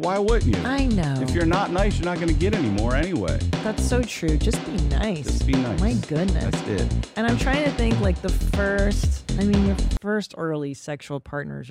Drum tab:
HH |xxxxxxxxxxxxxxxx|xxxxxxxxxxxxxxxx|xxxxxxxxxxxxxxxx|xxxxxxxxxxxxxxxx|
SD |----o-------o---|-o--o-------o---|----o-------o---|-o--o-----oooo-o|
BD |o---o---o---oo--|o---o---o---o---|o---o---o---oo--|o---o---o--oo---|

HH |xxxxxxxxxxxxxxxx|
SD |----o-------o---|
BD |o---o---o---oo--|